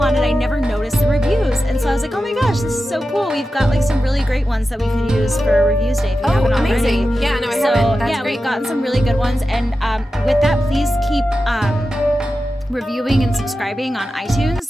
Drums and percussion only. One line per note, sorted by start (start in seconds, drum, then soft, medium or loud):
0.63 riq soft
0.63 darbuka tek medium
0.93 riq medium
0.93 darbuka dum medium
1.22 riq medium
1.22 darbuka tek medium
1.52 riq medium
1.52 darbuka tek medium
2.12 darbuka ka soft
2.26 darbuka ka soft
2.41 riq medium
2.41 darbuka dum medium
3.30 riq soft
3.30 darbuka tek medium
3.60 riq medium
3.60 darbuka dum medium
3.90 riq soft
3.90 darbuka tek medium
4.19 riq medium
4.19 darbuka tek medium
4.79 darbuka ka soft
4.94 darbuka ka soft
5.09 riq medium
5.09 darbuka dum medium
5.98 riq soft
5.98 darbuka tek medium
6.27 riq medium
6.27 darbuka dum medium
6.57 riq soft
6.57 darbuka tek medium
6.86 riq soft
6.86 darbuka tek medium
7.46 darbuka ka soft
7.61 darbuka ka soft
7.75 riq medium
7.75 darbuka dum medium
8.64 riq soft
8.64 darbuka tek medium
8.94 riq medium
8.94 darbuka dum medium
9.24 riq medium
9.24 darbuka tek medium
9.53 riq soft
9.53 darbuka tek medium
9.83 riq soft
9.83 darbuka tek medium
9.98 darbuka ka medium
10.13 riq soft
10.13 darbuka tek medium
10.28 riq soft
10.28 darbuka ka medium
10.43 riq medium
10.43 darbuka dum medium
11.32 riq medium
11.32 darbuka tek medium
11.62 riq medium
11.62 darbuka dum medium
11.91 riq medium
11.91 darbuka tek medium
12.20 riq medium
12.20 darbuka tek medium
12.80 darbuka ka soft
12.96 darbuka ka soft
13.10 riq medium
13.10 darbuka dum medium
13.99 riq soft
13.99 darbuka tek medium
14.29 riq medium
14.29 darbuka dum medium